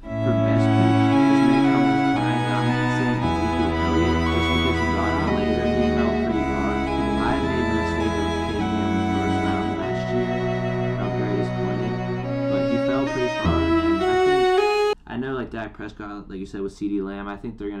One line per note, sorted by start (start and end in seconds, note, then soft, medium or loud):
0.06 1.14 A2 medium
0.06 2.19 C#4 medium
0.06 2.14 E4 medium
0.06 0.56 E5 medium
0.60 1.13 F#5 medium
1.12 2.17 C#3 medium
1.12 1.65 G#5 medium
1.64 2.18 F#5 medium
2.16 3.24 B2 medium
2.16 3.23 B3 medium
2.16 3.24 D#4 medium
2.16 2.70 G#5 medium
2.69 3.21 A5 medium
3.22 5.30 E2 medium
3.22 5.30 B3 medium
3.22 5.30 E4 soft
3.22 3.73 G#5 medium
3.74 4.27 B5 medium
4.26 4.76 C#6 medium
4.76 5.28 B5 medium
5.27 6.32 D#2 medium
5.27 6.33 G#3 soft
5.27 6.32 F#4 medium
5.27 5.99 D#5 medium
5.97 6.31 E5 medium
6.32 7.44 C#2 soft
6.32 8.60 G#3 soft
6.32 8.54 E4 soft
6.32 6.88 F#5 medium
6.87 7.44 G#5 medium
7.42 8.59 E2 soft
7.42 8.01 A5 medium
8.00 8.61 G#5 medium
8.58 9.84 F#2 soft
8.58 9.20 A3 soft
8.58 9.83 E4 soft
8.58 9.80 F#5 medium
9.21 9.81 G#3 soft
9.80 13.24 B2 soft
9.80 11.01 F#3 soft
9.80 11.03 F#4 soft
9.80 11.04 E5 medium
11.03 12.24 F#3 soft
11.03 12.23 F#4 soft
11.03 12.25 D#5 soft
12.25 13.08 C#4 medium
12.25 13.08 C#5 soft
13.06 13.45 D#4 soft
13.06 13.47 D#5 soft
13.45 14.36 E2 medium
13.45 14.00 E4 medium
13.45 14.02 E5 medium
14.01 14.59 F#4 medium
14.01 14.59 F#5 medium
14.56 14.93 G#4 medium
14.56 14.93 G#5 soft
14.56 14.93 G#5 medium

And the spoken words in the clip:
For best pick, this may come as a surprise, but I'm saying Ezekiel Elliott just because he got Wow. him later. He fell pretty far. He did. I made the mistake of taking him first round last year, and I was very disappointed. But he fell pretty far, and I think I know like Dak Prescott, like you said with CeeDee Lamb, I think they're going